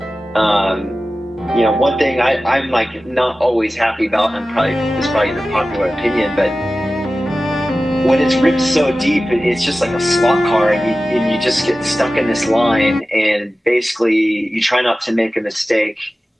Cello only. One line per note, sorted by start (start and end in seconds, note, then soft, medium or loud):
4.12 4.61 A#3 medium
4.60 5.04 C4 medium
5.02 5.18 D4 medium
5.17 5.30 D#4 medium
5.29 5.39 F4 medium
5.37 5.46 G4 medium
5.44 5.54 G#4 medium
5.53 5.62 G4 medium
5.61 5.73 F4 medium
5.71 5.84 D4 medium
5.82 5.95 D#4 medium
5.93 6.39 D4 medium
6.37 7.06 D#4 medium
7.05 7.28 C4 medium
7.26 7.70 D4 medium
7.69 9.00 C4 medium
8.98 9.41 G#3 medium
9.85 10.74 F4 medium
10.72 11.57 D#4 medium
11.58 12.45 D4 medium
12.43 13.01 C#4 medium